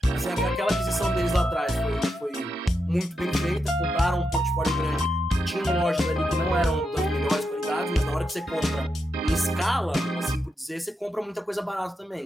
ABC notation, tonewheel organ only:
X:1
M:4/4
L:1/16
Q:"Swing 16ths" 1/4=91
K:Cm
V:1 name="Tonewheel organ"
[B,_D=EG]3 z2 [B,DEG]3 z2 [B,DEG]2 z2 [B,DEG]2 | z3 [A,CEG]2 z2 [A,CEA] z4 [B,_D=EG]2 z2 | [A,CEG]3 z2 [A,CEG]3 z2 [A,CEg]2 z2 [A,CEg]2- | [A,CEg] z2 [A,CEB]2 z2 [A,CEG]3 z2 [A,CEG]2 z2 |]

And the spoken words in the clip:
Assim, aquela aquisição deles lá atrás foi, foi muito bem feita. Compraram um portfólio grande. Tinham lojas ali que não eram das melhores qualidades, mas na hora que você compra em escala, assim por dizer, você compra muita coisa barata também.